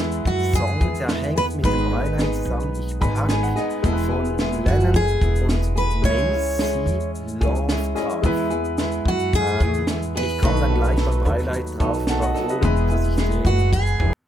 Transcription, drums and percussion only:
0.12 shaker
0.25 kick, shaker
0.39 shaker
0.53 kick, shaker
0.67 shaker
0.81 kick, shaker
0.95 shaker
1.09 snare, shaker
1.23 shaker
1.37 snare, shaker
1.50 shaker
1.64 kick, shaker
1.78 shaker
2.05 shaker
2.18 snare, shaker
2.33 shaker
2.60 shaker
2.75 shaker
2.88 shaker
3.02 kick, shaker
3.16 shaker
3.29 snare, shaker
3.44 shaker
3.57 snare, shaker
3.70 shaker
3.84 kick, shaker
3.98 shaker
4.25 shaker
4.38 snare, shaker
4.53 shaker
4.66 kick, shaker
4.80 shaker
4.94 kick, shaker
5.08 shaker
5.21 kick, shaker
5.36 shaker
5.49 snare, shaker
5.63 shaker
5.77 shaker
5.90 shaker
6.04 kick, shaker
6.18 shaker
6.45 shaker
6.59 snare, shaker
6.73 shaker
6.87 shaker
7.00 shaker
7.15 shaker
7.28 shaker
7.41 kick, shaker
7.55 shaker
7.69 snare, shaker
7.83 shaker
7.96 snare, shaker
8.10 shaker
8.24 kick, shaker
8.37 shaker
8.50 shaker
8.65 shaker
8.78 snare, shaker
8.92 shaker
9.05 kick
9.19 shaker
9.33 kick, shaker
9.47 shaker
9.60 kick, shaker
9.74 shaker
9.87 snare, shaker
10.02 shaker
10.16 snare
10.29 shaker
10.43 kick, shaker
10.57 shaker
10.84 shaker
10.97 snare, shaker
11.11 shaker
11.26 shaker
11.39 shaker
11.53 shaker
11.67 shaker
11.80 kick, shaker
11.94 shaker
12.07 snare, shaker
12.22 shaker
12.36 snare, shaker
12.49 shaker
12.63 kick, shaker
12.76 shaker
12.90 shaker
13.04 shaker
13.17 snare, shaker
13.32 shaker
13.45 kick, shaker
13.58 shaker
13.73 kick, shaker
13.86 shaker
14.00 kick

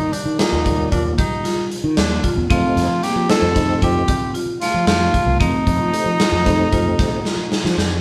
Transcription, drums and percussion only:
0.13 closed hi-hat
0.39 snare, closed hi-hat
0.66 kick, closed hi-hat
0.92 kick, closed hi-hat
1.18 kick, closed hi-hat
1.45 snare, closed hi-hat
1.71 closed hi-hat
1.97 snare, closed hi-hat
2.24 kick, closed hi-hat
2.50 kick, closed hi-hat
2.77 snare, closed hi-hat
3.03 snare, closed hi-hat
3.30 snare, closed hi-hat
3.56 kick, snare, closed hi-hat
3.82 kick, closed hi-hat
4.08 kick, closed hi-hat
4.35 closed hi-hat
4.61 snare, closed hi-hat
4.87 snare, closed hi-hat
5.14 kick, closed hi-hat
5.41 kick, closed hi-hat
5.67 kick, closed hi-hat
5.94 closed hi-hat
6.20 snare, closed hi-hat
6.46 kick, snare, closed hi-hat
6.72 kick, closed hi-hat
6.99 kick, snare, closed hi-hat
7.25 snare
7.52 snare
7.65 snare
7.78 snare

